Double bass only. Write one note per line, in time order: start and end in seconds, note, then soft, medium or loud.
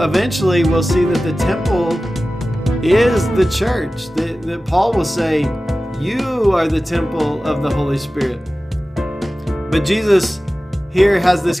0.02 0.11 G1 medium
0.14 0.32 G1 medium
0.39 0.57 G1 loud
0.65 0.83 G1 loud
0.90 1.08 A1 medium
1.15 1.33 G1 medium
1.40 1.76 A1 medium
2.03 2.12 A1 medium
2.16 2.34 A1 loud
2.41 2.59 A1 loud
2.66 2.85 A1 medium
2.92 3.10 A1 medium
3.17 3.35 A1 loud
3.42 3.60 G#1 medium
3.67 3.85 A1 medium
3.93 4.11 A1 medium
4.18 4.36 A1 medium
4.43 4.61 A1 medium
4.68 4.86 A1 medium
4.93 5.11 A1 medium
5.19 5.37 A1 medium
5.44 5.62 G#1 medium
5.69 5.87 A1 medium
5.94 6.12 A1 medium
6.19 6.37 A1 medium
6.44 6.62 A1 medium
6.70 6.88 A1 medium
6.95 7.13 A1 medium
7.20 7.38 A1 medium
7.45 7.64 C#2 medium
7.71 7.89 D2 medium
7.96 8.14 D2 medium
8.21 8.39 D2 medium
8.46 8.64 D2 loud
8.72 8.90 D2 medium
8.97 9.15 D2 medium
9.22 9.40 D2 medium
9.47 9.65 C#2 medium
9.72 9.90 D2 medium
9.98 10.16 D2 medium
10.23 10.41 D2 medium
10.48 10.66 D2 medium
10.73 10.91 D2 medium
10.98 11.16 D2 medium
11.24 11.42 D2 medium
11.49 11.54 G#1 medium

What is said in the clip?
eventually we'll see that the temple is the church. That, that Paul will say, You are the temple of the Holy Spirit. But Jesus here has this